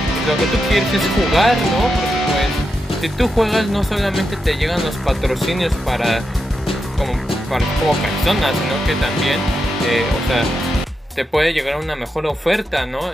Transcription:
0.08 picked electric bass C2, overdriven electric guitar C3 E3 G3 C4 E4, kick, crash
0.23 picked electric bass C2, overdriven electric guitar C3 E3 G3 C4 E4, crash
0.38 picked electric bass C2, overdriven electric guitar C3 E3 G3 C4 E4, lead electric guitar C5, snare, crash
0.55 picked electric bass C2, overdriven electric guitar C3 E3 G3 C4 E4, kick, crash
0.71 picked electric bass C2, overdriven electric guitar C3 E3 G3 C4 E4, lead electric guitar E5, kick, crash
0.86 picked electric bass C2, overdriven electric guitar C3 E3 G3 C4 E4, lead electric guitar D5, crash
1.01 picked electric bass G2, overdriven electric guitar C3 E3 G3 C4 E4, lead electric guitar E5, snare, crash
1.17 picked electric bass E2, overdriven electric guitar C3 E3 G3 C4 E4, kick, crash
1.32 picked electric bass F1, distorted electric guitar F2 C3, overdriven electric guitar F3 A3 C4 F4, lead electric guitar F5, kick, crash
1.48 picked electric bass F1, distorted electric guitar F2 C3, overdriven electric guitar F3 A3 C4 F4, crash
1.63 picked electric bass F1, distorted electric guitar F2 C3, overdriven electric guitar F3 A3 C4 F4, lead electric guitar G5, snare, crash
1.80 picked electric bass F1, distorted electric guitar F2 C3, overdriven electric guitar F3 A3 C4 F4, lead electric guitar F#5, kick, crash
1.95 picked electric bass D2, overdriven electric guitar D3 A3 D4 F#4, kick, crash
2.11 picked electric bass D2, overdriven electric guitar D3 A3 D4 F#4, crash
2.26 picked electric bass D2, overdriven electric guitar D3 A3 D4 F#4, snare, crash
2.42 picked electric bass F#1, overdriven electric guitar D3 A3 D4 F#4, kick, crash
2.58 picked electric bass G1, kick, open hi-hat
2.73 picked electric bass G1, kick, open hi-hat
2.89 picked electric bass G1, snare, open hi-hat
3.05 picked electric bass G1, open hi-hat
3.21 picked electric bass G1, kick, open hi-hat
3.36 picked electric bass G1, kick, open hi-hat
3.52 picked electric bass F2, snare, open hi-hat
3.67 picked electric bass G1, open hi-hat
3.83 picked electric bass G1, kick, open hi-hat
3.98 picked electric bass G1, kick, open hi-hat
4.14 picked electric bass G1, snare, open hi-hat
4.30 picked electric bass G1, open hi-hat
4.45 picked electric bass G1, kick, open hi-hat
4.61 picked electric bass G1, kick, open hi-hat
4.76 picked electric bass D2, snare, open hi-hat
4.92 picked electric bass C2, open hi-hat
5.08 picked electric bass C2, kick, open hi-hat
5.25 picked electric bass C2, kick, open hi-hat
5.40 picked electric bass C2, snare, open hi-hat
5.57 picked electric bass C2, open hi-hat
5.72 picked electric bass C2, kick, open hi-hat
5.88 picked electric bass C2, kick, open hi-hat
6.04 picked electric bass A2, snare, open hi-hat
6.19 picked electric bass C2, open hi-hat
6.35 picked electric bass C2, kick, open hi-hat
6.50 picked electric bass C2, kick, open hi-hat
6.66 picked electric bass C2, snare, open hi-hat
6.82 picked electric bass C2, open hi-hat
6.98 picked electric bass C2, kick, open hi-hat
7.13 picked electric bass C2, kick, open hi-hat
7.29 picked electric bass A2, snare, open hi-hat
7.44 picked electric bass C2, open hi-hat
7.59 picked electric bass G1, overdriven electric guitar G2 D3 G3 B3 D4, kick, crash
7.76 picked electric bass G1, overdriven electric guitar G2 D3 G3 B3 D4, kick, open hi-hat
7.92 picked electric bass G1, overdriven electric guitar G2 D3 G3 B3 D4, snare, open hi-hat
8.07 picked electric bass G1, overdriven electric guitar G2 D3 G3 B3 D4, open hi-hat
8.22 picked electric bass G1, overdriven electric guitar G2 D3 G3 B3 D4, kick, open hi-hat
8.39 picked electric bass G1, overdriven electric guitar G2 D3 G3 B3 D4, kick, open hi-hat
8.53 picked electric bass F2, overdriven electric guitar G2 D3 G3 B3 D4, snare, open hi-hat
8.70 picked electric bass G1, overdriven electric guitar G2 D3 G3 B3 D4, open hi-hat
8.85 picked electric bass G1, overdriven electric guitar G2 D3 G3 B3 D4, kick, open hi-hat
9.01 picked electric bass G1, overdriven electric guitar G2 D3 G3 B3 D4, kick, open hi-hat
9.16 picked electric bass G1, overdriven electric guitar G2 D3 G3 B3 D4, snare, open hi-hat
9.33 picked electric bass G1, overdriven electric guitar G2 D3 G3 B3 D4, open hi-hat
9.48 picked electric bass G1, overdriven electric guitar G2 D3 G3 B3, kick, open hi-hat
9.52 overdriven electric guitar D4
9.64 picked electric bass G1, overdriven electric guitar G2 D3 G3 B3 D4, kick, open hi-hat
9.80 picked electric bass F2, overdriven electric guitar G2 D3 G3 B3 D4, snare, open hi-hat
9.95 picked electric bass G1, overdriven electric guitar G2 D3 G3 B3 D4, open hi-hat
10.11 picked electric bass F1, overdriven electric guitar F2 C3 F3 A3 C4, kick, open hi-hat
10.27 picked electric bass F1, overdriven electric guitar F2 C3 F3 A3 C4, kick, open hi-hat
10.42 picked electric bass F1, overdriven electric guitar F2 C3 F3 A3, snare, open hi-hat
10.46 overdriven electric guitar C4
10.60 picked electric bass F1, overdriven electric guitar F2 C3 F3 A3 C4, open hi-hat
10.75 picked electric bass F1, overdriven electric guitar F2 C3 F3 A3 C4, kick, open hi-hat

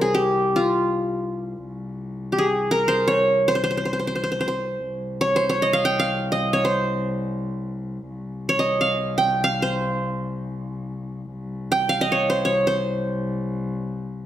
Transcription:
Already playing: cello C2, qanun A#4 C5
0.01 qanun G#4
0.15 qanun G4
0.56 qanun F4
1.68 cello C2
2.32 qanun G4
2.38 qanun G#4
2.71 qanun A#4
2.88 qanun C5
3.08 qanun C#5
3.48 qanun C5
3.55 qanun C5
3.64 qanun C5
3.71 qanun C5
3.77 qanun C5
3.85 qanun C5
3.93 qanun C5
3.99 qanun C5
4.07 qanun C5
4.15 qanun C5
4.24 qanun C5
4.32 qanun C5
4.41 qanun C5
4.48 qanun C5
4.88 cello C2
5.21 qanun C#5
5.36 qanun C5
5.49 qanun C#5
5.62 qanun D#5
5.73 qanun F5
5.85 qanun G5
5.99 qanun F5
6.32 qanun D#5
6.53 qanun C#5
6.65 qanun C5
8.10 cello C2
8.49 qanun C#5
8.59 qanun D#5
8.81 qanun F5
9.18 qanun G5
9.44 qanun F5
9.62 qanun C5
11.33 cello C2
11.72 qanun G5
11.89 qanun F5
12.01 qanun D#5
12.12 qanun C#5
12.30 qanun C5
12.45 qanun C#5
12.67 qanun C5

